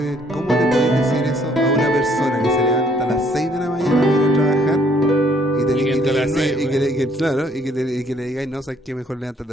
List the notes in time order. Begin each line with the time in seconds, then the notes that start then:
Already playing: D3
0.30 G3
0.49 B2 A4
0.71 B4
0.89 C3
1.10 D3 C4
1.56 E4
1.75 A3 A4
2.17 C4
2.40 A2
2.44 F#4
2.86 C4
3.10 A3
3.80 G2
3.85 D3
3.91 B3
3.95 D4
4.02 G4
5.02 G4
5.09 B4